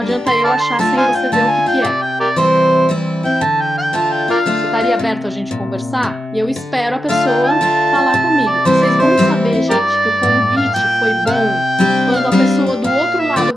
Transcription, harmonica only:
0.27 0.43 C6 loud
0.44 0.51 D5 medium
0.44 0.52 F5 medium
0.44 0.64 A5 medium
0.62 0.79 C6 medium
0.80 0.97 A5 medium
0.97 1.05 C5 medium
0.97 1.05 F5 medium
0.97 1.17 G#5 medium
1.15 1.32 G5 medium
1.32 1.51 A5 medium
1.50 1.67 G#5 medium
1.67 1.86 G5 medium
1.85 2.04 D5 medium
2.02 2.19 G5 medium
2.20 2.28 G4 medium
2.20 2.29 A#4 medium
2.20 2.39 D5 medium
2.38 2.88 C5 loud
3.25 3.44 G5 medium
3.43 3.62 A5 medium
3.61 3.77 G5 medium
3.78 3.97 G5 loud
3.96 4.14 A5 medium
4.12 4.29 G5 medium
4.31 4.39 A#4 medium
4.31 4.38 D5 medium
4.31 4.98 F5 loud
7.09 7.26 F5 medium
7.27 7.43 G5 medium
7.44 8.50 A5 loud
8.48 8.67 D5 medium
8.66 8.85 C5 medium
8.83 9.02 D5 medium
9.01 9.29 C5 loud
9.70 9.77 G4 medium
9.70 9.78 A#4 medium
9.70 10.53 D5 loud
10.56 10.73 F5 medium
10.74 11.23 G5 loud
11.26 12.18 G5 loud
12.18 12.62 F5 loud
12.85 13.21 F5 loud
13.19 13.36 E5 medium
13.36 13.51 D5 medium

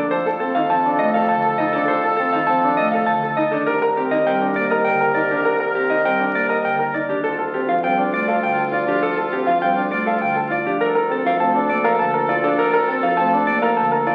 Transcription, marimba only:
0.00 0.16 F3 medium
0.56 0.75 D#3 medium
0.70 0.90 F3 medium
1.00 1.19 A3 medium
1.30 1.49 D3 medium
1.74 1.94 D#3 medium
2.34 2.53 D#3 medium
2.49 2.68 F3 medium
2.79 2.98 A3 medium
3.08 3.27 D3 medium
3.53 3.72 D#3 medium
4.12 4.31 D#3 medium
4.27 4.46 G3 medium
4.56 4.76 A#3 medium
4.86 5.06 D3 medium
5.31 5.50 D#3 medium
5.90 6.09 D#3 medium
6.05 6.24 G3 medium
6.35 6.54 A#3 medium
6.65 6.84 D3 medium
7.10 7.29 D#3 medium
7.68 7.88 F3 medium
7.84 8.03 G3 medium
8.13 8.32 A3 medium
8.42 8.62 D3 medium
8.87 9.06 F3 medium
9.46 9.66 F3 medium
9.61 9.81 G3 medium
9.91 10.10 A3 medium
10.21 10.40 D3 medium
10.65 10.85 F3 medium
11.25 11.44 F3 medium
11.40 11.59 A3 medium
11.70 11.89 A#3 medium
11.85 12.04 F3 medium
12.00 12.19 D3 medium
12.44 12.63 F3 medium
13.03 13.22 F3 medium
13.19 13.37 A3 medium
13.48 13.67 A#3 medium
13.78 13.97 D3 medium

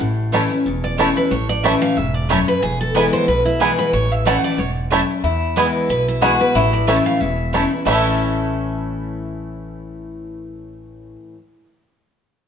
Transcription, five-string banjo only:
0.34 0.41 A3 medium
0.34 0.42 C#4 medium
0.34 0.42 E4 medium
0.99 1.07 A3 medium
0.99 1.07 C#4 medium
0.99 1.07 E4 medium
1.65 1.72 A3 medium
1.65 1.73 C#4 medium
1.65 1.73 E4 medium
2.30 2.38 A3 medium
2.30 2.38 C#4 medium
2.30 2.38 E4 medium
2.96 3.03 B3 medium
2.96 3.04 E4 medium
3.61 3.69 B3 medium
3.61 3.69 E4 medium
4.27 4.34 A3 medium
4.27 4.34 C#4 medium
4.27 4.35 E4 medium
4.92 5.00 A3 medium
4.92 5.00 C#4 medium
4.92 5.00 E4 medium
5.57 5.65 B3 medium
5.57 5.65 E4 medium
6.22 6.30 B3 medium
6.22 6.31 E4 medium
6.89 6.96 A3 medium
6.89 6.96 C#4 medium
6.89 6.97 E4 medium
7.54 7.62 A3 medium
7.54 7.62 C#4 medium
7.54 7.62 E4 medium
7.87 11.16 A3 medium
7.87 11.18 C#4 medium
7.91 11.20 E4 medium
7.91 11.22 A4 medium

